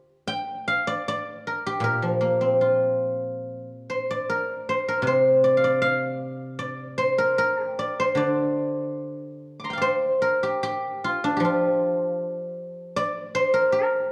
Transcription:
guzheng
Already playing: F4 G4 A#4 C5 D5 F5
0.28 G5
0.68 F5
0.87 D5
1.08 D5
1.47 A#4
1.67 G4
1.80 A#2 A#4
2.02 F3
2.21 A#3
2.41 C4
2.61 F4 G4
3.90 C5
4.11 D5
4.30 A#4
4.69 C5
4.88 A#4
5.02 C3
5.07 C5
5.44 D5
5.57 F5
5.64 D5
5.82 F5
6.59 D5
6.98 C5
7.18 A#4
7.38 A#4
7.63 G4
7.79 D5
8.00 C5
8.15 D3 D5
9.60 D6
9.64 A#5 C6
9.70 F5 G5
9.78 C5 D5
10.22 A#4
10.43 G4
10.63 G4
11.04 F4
11.24 D4
11.37 F3 G4
11.45 F4
12.96 D5
13.35 C5
13.54 A#4
13.72 A#4

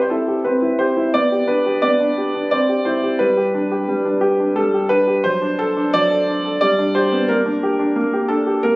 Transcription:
grand piano
Already playing: C4 G4
0.02 C5
0.10 E4 A4
0.28 G4
0.44 C4 B4
0.62 E4
0.79 G4 C5
0.97 E4
1.14 B3 D5
1.32 G4
1.48 D4 B4
1.66 G4
1.82 B3 D5
2.01 D4
2.18 G4
2.35 D4
2.51 C4 D5
2.69 G4
2.85 E4 C5
3.03 G4
3.19 G3 B4
3.37 G4
3.54 D4
3.71 G4
3.88 G3
4.05 D4
4.21 G4
4.40 D4
4.56 G3 A4
4.74 G4
4.89 D4 B4
5.07 G4
5.24 F#3 C5
5.42 D4
5.59 A4
5.77 D4
5.94 F#3 D5
6.11 A4
6.28 D4
6.45 A4
6.61 G3 D5
6.79 D4
6.95 G4 C5
7.12 B3
7.28 A#3 A#4
7.46 D4
7.63 G4
7.79 D4
7.96 A#3
8.13 G4
8.28 D4 A4
8.47 G4
8.63 A#3 A#4

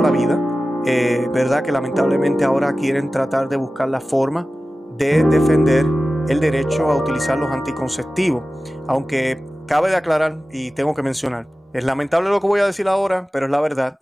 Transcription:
grand piano
Already playing: A#2 F3 G#3 C4 D4 G#4
1.92 G3 D4 F4 A#4
5.11 D#2 D#3
5.17 C4 F4
5.24 G4
6.64 A#4
6.71 D5
6.79 F5
6.88 A#5
6.99 D6
7.10 F6
7.20 A#6

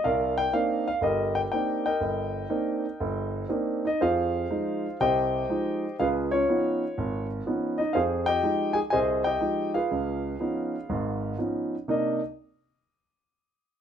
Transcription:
grand piano
0.04 C2 A#4 D5 F5
0.38 G5
0.53 A#3 C4 D4 D#4 F5
0.88 F5
1.01 G1 G4 A#4 D#5
1.35 G5
1.52 A#3 C4 D4 D#4 G5
1.85 A#4 D#5 G5
2.01 G1
2.50 A#3 C4 D4 D#4
3.00 G1
3.49 A#3 C4 D4 D#4
3.85 D#4 D#5
4.01 F2 F4 G#4 C5 F5
4.51 F3 G#3 D#4
5.00 C2 C3 G4 C5 D#5 G5
5.49 F3 G#3 D#4
6.00 C#2 F4 G#4 B4 F5
6.31 C#4 F4 C#5
6.49 F3 B3 C#4 D#4
6.98 G#1
7.46 F3 B3 C#4 D#4
7.78 D#4 D#5
7.93 F2 F4 G#4 C5 F5
8.26 G4 D#5 G5
8.43 F3 G#3 D#4
8.73 G#4 G#5
8.90 C2 G#4 C5 D#5 G#5
9.24 G4 D#5 G5
9.41 F3 G#3 D#4
9.74 F4 G#4 B4 F5
9.91 C#2
10.40 F3 B3 C#4 D#4
10.89 G#1 G#2
11.38 F3 B3 C#4 D#4
11.88 C3 A#3 D4 D#4 D#5

